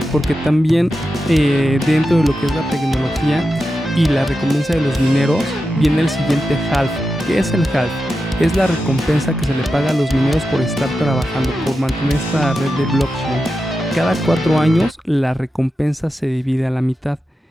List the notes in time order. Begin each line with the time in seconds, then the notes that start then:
0.01 F1 F2 C3, snare, china
0.23 F1 F2 C3 F3, kick
0.47 high tom
0.69 mid tom
0.91 G1 G2 D3 G3, snare
1.03 mid tom
1.15 snare
1.26 snare
1.35 A1 A2 E3 A3, kick, china
1.58 A1 A2 E3
1.80 B1 B2 F#3 B3, snare, china
2.02 A1 A2 E3 A5
2.25 A1 A2 E3 A3 C6, kick, china
2.47 C2 C3 G3 C4 A5, kick
2.70 G5, muted distorted electric guitar stroke, muted picked electric bass stroke, snare, china
2.91 A1 A2 E3 A3 E5, kick
3.15 A1 A2 E3 A3 G5, kick, china
3.37 A1 A2 E3 E5
3.59 B1 B2 F#3 B3 D5, snare, china
3.82 A1 A2 E3 C5
4.04 A1 A2 E3 A3 D5, kick, china
4.27 C2 C3 G3 C4 C5, kick
4.50 muted picked electric bass stroke, muted distorted electric guitar stroke, snare, china
4.72 A1 A2 E3 A3, kick
4.94 A1 A2 E3 A3, kick, china, crash
5.17 A1 A2 E3
5.38 B1 B2 F#3 B3, snare, china
5.62 A1 A2 E3
5.84 C2 C3 G3 C4, kick, china
6.08 E5
6.29 A1 A2 E3 A3 E5, snare, china
6.73 A1 A2 E3 A3 E5, kick, china
6.97 A1 A2 E3 D5
7.18 B1 B2 F#3 B3 C5, snare, china
7.41 A1 A2 E3
7.64 C2 C3 G3 C4, kick, china
8.08 A1 A2 E3 A3, snare, china
8.32 kick
8.44 floor tom
8.53 A1 A2 E3 A3, kick, crash, china
8.76 A1 A2 E3
8.98 B1 B2 F#3 B3, snare, china
9.20 A1 A2 E3
9.42 A1 A2 E3 A3, kick, china
9.65 C2 C3 G3 C4 E5, kick
9.87 E5, muted picked electric bass stroke, muted distorted electric guitar stroke, snare, china
10.10 A1 A2 E3 A3, kick
10.32 A1 A2 E3 A3 E5, kick, china
10.54 A1 A2 E3 D5
10.76 B1 B2 F#3 B3 A4, snare, china
10.99 A1 A2 E3
11.21 A1 A2 E3 A3, kick, china
11.44 C2 C3 G3 C4, kick
11.66 muted distorted electric guitar stroke, muted picked electric bass stroke, snare, china
11.89 A1 A2 E3 A3, kick
12.11 A1 A2 E3 A3, kick, crash, china
12.34 A1 A2 E3
12.44 D6
12.56 B1 B2 F#3 B3, snare, china
12.67 D6
12.77 A1 A2 E3 C6
12.90 A5
13.01 C2 C3 G3 C4 C6, kick, china
13.14 A5
13.25 G5
13.35 E5
13.45 A1 A2 E3 A3 G5, snare, china
13.59 E5
13.71 D#5
13.81 D5
13.90 A1 A2 E3 A3 C5, snare
14.03 D5
14.12 A1 A2 E3 C5, snare
14.25 A4
14.34 B1 B2 F#3 B3 A4, high tom
14.58 A1 A2 E3, high tom
14.79 C2 C3 G3 C4, mid tom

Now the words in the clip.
Porque también eh, dentro de lo que es la tecnología y la recompensa de los mineros, viene el siguiente half, ¿Qué es el half? Es la recompensa que se le paga a los mineros por estar trabajando, por mantener esta red de blockchain. Cada cuatro años la recompensa se divide a la mitad.